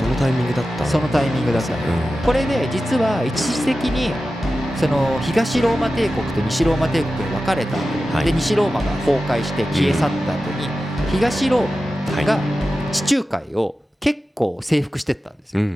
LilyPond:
<<
  \new Staff \with { instrumentName = "Distorted electric guitar" } { \clef bass \time 4/4 \key bes \major \tempo 4 = 55 <bes, f bes>4. <bes, f bes>4. <bes, f bes>4 | <c, g, c>4. <c, g, c>4. <c, g, c>4 | <g, d g>4. <g, d g>4. <g, d g>4 | }
  \new Staff \with { instrumentName = "Distorted electric guitar" } { \clef bass \time 4/4 \key bes \major <bes, f bes>4. <bes, f bes>4. <bes, f bes>4 | <c, g, c>4. <c, g, c>4. <c, g, c>4 | <g, d g>4. <g, d g>4. <g, d g>4 | }
  \new Staff \with { instrumentName = "Picked electric bass" } { \clef bass \time 4/4 \key bes \major bes,,4 d,4 f,4 d,4 | c,,4 ees,,4 g,,4 a,,4 | g,,4 bes,,4 d,4 bes,,4 | }
  \new DrumStaff \with { instrumentName = "Drums" } \drummode { \time 4/4 <cymc bd>8 cymc8 <cymc sn>8 cymc8 <cymc bd>8 cymc8 <cymc sn>8 <cymc bd>8 | <cymc bd>8 cymc8 <cymc sn>8 cymc8 <cymc bd>8 cymc8 <cymc sn>8 <cymc bd>8 | <cymc bd>8 cymc8 <cymc sn>8 cymc8 <cymc bd>8 cymc8 <cymc sn>8 <cymc bd>8 | }
>>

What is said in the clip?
そのタイミングだったそのタイミングだったんです。うん。これで実は一時的にその東ローマ帝国と西ローマ帝国に分かれた後、はい。で西ローマが崩壊して消え去った後に、東ローマが地中海を結構征服してったんですよ。